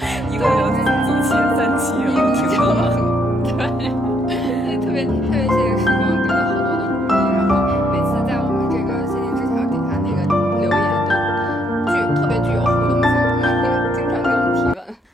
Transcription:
0.02 C2
0.23 G2
0.44 D#3 C5 C6
0.68 A#3
0.86 C4 G5 G6
1.09 D4
1.31 D#4 F5 F6
1.51 A#4
1.73 D4
1.96 C4
2.16 A#3 D#5 D#6
2.38 D#3
2.58 A#1 D5 D6
2.79 F2
3.01 F3
3.22 G#3
3.43 C4
3.63 F4
3.84 C4
4.04 G#4
4.24 F4
4.44 C4
4.67 G#3
4.87 F3
5.08 D2
5.28 A2
5.49 F3 C5 C6
5.68 G3
5.87 C4 G5 G6
6.08 E4
6.29 F4 F5 F6
6.50 G4
6.71 E4
6.90 C4
7.09 G3 E5 E6
7.31 F3
7.50 C2 D5 D6
7.70 G2
7.92 E3
8.11 A#3
8.31 C4
8.49 G4
8.70 E4
8.89 A#4
9.09 G4
9.32 C4
9.51 A#3
9.71 E3
9.91 G2
10.11 D3
10.30 F3 D5 D6
10.52 A#3
10.71 D4 A5 A6
10.92 A#4
11.10 F4 G5 G6
11.28 A#4
11.48 D4
11.69 A#3
11.87 F3 F5 F6
12.09 D3
12.29 A#1
12.48 F2
12.66 F3 D5 D6
12.88 C4
13.03 D4 A5 A6
13.24 A#4
13.43 F4 G5 G6
13.63 C5
13.85 A#4
14.05 D4
14.24 C4 F5 F6
14.46 F3
14.66 C2

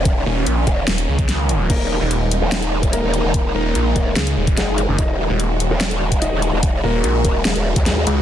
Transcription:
Already playing: D#1 D#3 A#3 C#4
0.05 kick, closed hi-hat
0.26 D#1
0.46 A#1, closed hi-hat
0.67 D#1, kick, closed hi-hat
0.88 D#1, snare, closed hi-hat
0.98 closed hi-hat
1.08 C#2
1.19 kick, closed hi-hat
1.29 snare, closed hi-hat
1.49 closed hi-hat
1.70 D#1 G#3 A#3 D#4 A#4, kick, closed hi-hat, crash
2.01 D#1
2.11 closed hi-hat
2.31 closed hi-hat
2.42 D#1
2.52 snare, closed hi-hat
2.62 closed hi-hat
2.83 kick, closed hi-hat
2.93 A#3 A#4, closed hi-hat
3.04 D#1
3.14 closed hi-hat
3.24 D#1
3.34 kick, closed hi-hat
3.55 D#1 A#3 A#4
3.75 A#1, closed hi-hat
3.96 D#1, kick, closed hi-hat
4.16 C#2 G#3 G#4, snare, closed hi-hat
4.27 closed hi-hat
4.37 D#1
4.47 kick, closed hi-hat
4.57 F#1 G#3 G#4, snare, closed hi-hat
4.78 closed hi-hat
4.88 F#1
4.98 D#1 D#4 F#4 D#5, kick, closed hi-hat
5.30 D#1
5.40 closed hi-hat
5.60 closed hi-hat
5.71 D#1
5.81 snare, closed hi-hat
5.91 closed hi-hat
6.12 kick, closed hi-hat
6.22 D#4 D#5, closed hi-hat
6.32 D#1
6.42 closed hi-hat
6.53 D#1
6.63 kick, closed hi-hat
6.83 D#1 A#3 A#4
7.04 A#1, closed hi-hat
7.25 D#1, kick, closed hi-hat
7.45 D#1 G#3 G#4, snare, closed hi-hat
7.56 D#1, closed hi-hat
7.76 D#2, kick, closed hi-hat
7.86 G#3 G#4, snare, closed hi-hat
8.07 C#2, closed hi-hat

